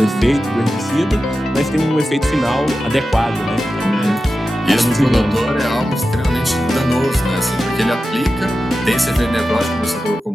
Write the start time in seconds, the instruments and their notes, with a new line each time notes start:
Already playing: clean electric guitar E3 G3 C4 E4
0.00 clean electric guitar C3 A4, trumpet F#4
0.21 picked electric bass G2, clean electric guitar C3 A4, trumpet E4, kick, closed hi-hat
0.33 clean electric guitar G4
0.43 clean electric guitar B3 F#4, trumpet G4, closed hi-hat
0.66 clean electric guitar C4 A4, trumpet E4, snare, closed hi-hat
0.79 clean electric guitar B4
0.89 clean electric guitar C4 D5, closed hi-hat
1.11 picked electric bass C2, clean electric guitar B3 E5, kick, closed hi-hat
1.24 clean electric guitar C5
1.33 clean electric guitar C4 B4, closed hi-hat
1.46 clean electric guitar E5
1.55 clean electric guitar A2 C5, snare, closed hi-hat
1.68 clean electric guitar G4
1.78 clean electric guitar B2 A4, snare, closed hi-hat
1.91 clean electric guitar B4
2.00 clean electric guitar C3 A4, closed hi-hat
2.22 picked electric bass D2, clean electric guitar D3 A3 C4 F#4 A4, trumpet C5, kick, closed hi-hat
2.36 clean electric guitar G4
2.45 picked electric bass D2, clean electric guitar C4 F#4, closed hi-hat
2.68 clean electric guitar F#4 A4, snare, closed hi-hat
2.80 clean electric guitar B4
2.90 clean electric guitar E4 C5, trumpet B4, closed hi-hat
3.01 clean electric guitar F#4
3.13 picked electric bass A1, clean electric guitar C4 D5, trumpet G4, kick, closed hi-hat
3.26 clean electric guitar B4
3.35 clean electric guitar C4 A4, trumpet F#4, closed hi-hat
3.48 clean electric guitar D5
3.58 clean electric guitar C4 C5, trumpet E4, snare, closed hi-hat
3.70 clean electric guitar G4
3.79 clean electric guitar A3 A4, closed hi-hat
3.93 clean electric guitar B4
4.01 clean electric guitar D3 A4, trumpet F#4, snare, closed hi-hat
4.24 picked electric bass A1, clean electric guitar D3 A4, trumpet E4, kick, closed hi-hat
4.37 clean electric guitar G4
4.46 clean electric guitar C4 F#4, trumpet F#4, closed hi-hat
4.68 trumpet D4, clean electric guitar E4 A4, snare, closed hi-hat
4.80 clean electric guitar F#4 B4
4.91 clean electric guitar E4 C5, closed hi-hat
5.02 clean electric guitar F#4
5.14 picked electric bass D2, clean electric guitar C4 D5, kick, closed hi-hat
5.25 clean electric guitar B4
5.36 clean electric guitar F#4 A4, snare, closed hi-hat
5.48 clean electric guitar D5
5.57 clean electric guitar B2 C5, snare
5.70 clean electric guitar G4
5.81 clean electric guitar C3 A4, high tom
5.91 clean electric guitar B4, mid tom
6.02 clean electric guitar D3 A4, mid tom
6.13 floor tom
6.24 picked electric bass E2, clean electric guitar E2 A4, trumpet B4, kick, closed hi-hat
6.36 clean electric guitar G4
6.47 picked electric bass E2, clean electric guitar G3 F#4, trumpet B4, closed hi-hat
6.69 clean electric guitar G4 A4, trumpet D5, snare, closed hi-hat
6.81 clean electric guitar B4
6.92 clean electric guitar B3 D5, trumpet B4, closed hi-hat
7.04 clean electric guitar D4
7.14 picked electric bass B1, clean electric guitar G3 E5, kick, closed hi-hat
7.25 clean electric guitar C5
7.36 clean electric guitar B3 B4, trumpet A4, closed hi-hat
7.47 clean electric guitar D4 D5
7.59 clean electric guitar G3 B4, trumpet G4, snare, closed hi-hat
7.70 clean electric guitar G4
7.81 clean electric guitar E3 A4, closed hi-hat
7.92 clean electric guitar B4
8.03 clean electric guitar E2 A4, trumpet A4, snare, closed hi-hat
8.26 picked electric bass B1, clean electric guitar E2 A4, kick, closed hi-hat
8.38 clean electric guitar G4
8.48 clean electric guitar G3 F#4, closed hi-hat
8.71 clean electric guitar G4 A4, trumpet B4, snare, closed hi-hat
8.82 clean electric guitar B4
8.93 clean electric guitar D4 D5, trumpet E5, closed hi-hat
9.15 picked electric bass E2, clean electric guitar G3 E5, trumpet D5, kick, snare, closed hi-hat
9.27 clean electric guitar C5
9.38 clean electric guitar D4 B4, closed hi-hat
9.50 clean electric guitar D5
9.60 clean electric guitar G3 B4, snare, closed hi-hat
9.72 clean electric guitar G4
9.83 clean electric guitar E3 A4, closed hi-hat
9.95 clean electric guitar B4
10.05 clean electric guitar E2 A4, closed hi-hat